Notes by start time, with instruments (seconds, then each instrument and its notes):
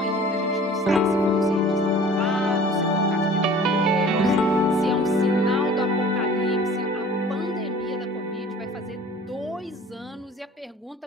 Already playing: tine electric piano G3 C4 D4 E4 A4, ambient pad A4 D5 E5 C6
0.86 tine electric piano G3 D4
0.90 ambient pad E3 G3 F#5 A5, tine electric piano E4 F#4
0.96 tine electric piano A4
3.44 clean electric guitar F#4 D5
3.65 clean electric guitar D4 B4
3.86 clean electric guitar A4
4.07 clean electric guitar A3 F#4
4.19 tine electric piano G3
4.24 tine electric piano B3
4.29 ambient pad G3 F#4 A4 B4, tine electric piano D4
4.33 tine electric piano F#4
4.38 tine electric piano A4